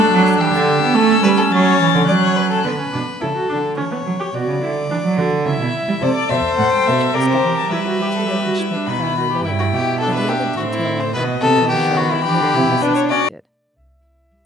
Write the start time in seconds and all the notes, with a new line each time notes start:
Already playing: A3 D4 A4 F#6
0.12 F#3
0.38 E3 G4 E6
0.54 D3
0.81 B3
0.95 A3 C#4 A4
1.23 G3 B4
1.37 A4
1.52 F#3 C#5 A6
1.81 E3
1.94 D3
2.06 F#3 D5 F#6
2.22 C#5
2.36 B4
2.50 A4
2.64 D3 B3 B4
2.78 C#4
2.92 B2 D4
3.21 C#3 E4 A4
3.35 F#4
3.49 D3 D4
3.77 E3 C#4 C#5
3.91 B3
4.06 F#3
4.20 G4
4.34 B2 F#4 D5
4.47 C#3
4.62 D3 E4
4.89 E3 D4
5.04 F#3
5.17 D3 F#4
5.45 C#3 E4 E5
5.60 B2
5.88 G3
6.01 C3 A4 C5 D5
6.15 D5
6.29 B2 C5 E5
6.58 A2 F#5
6.72 G5
6.86 B2 E5
7.14 C3 G4 A#4 D5
7.28 C5
7.43 E3
7.57 A5
7.71 G3 E4 B4 E5
7.86 F#4
8.02 G4
8.16 A4
8.30 G4
8.44 F#4
8.59 E4
8.73 D4
8.86 B2 D#4 B4 B5
9.02 E4
9.17 F#4
9.31 G4
9.44 G2 E4 G5
9.59 F#4
9.73 B2 G4
10.01 D4 A4 E5
10.15 B4
10.29 G4
10.57 A2 C4 F#4
10.71 E4
11.00 C5
11.14 B2 B3 B4 D#5
11.41 C3 A4
11.57 B2
11.69 D#3 B3 G4 F#5
11.96 F#4 B5
12.12 E4
12.24 E3 D4 G4
12.41 D3
12.54 C3 E4
12.68 B2
12.82 D4 B4
12.95 C#5
13.09 C#4 F#4 D5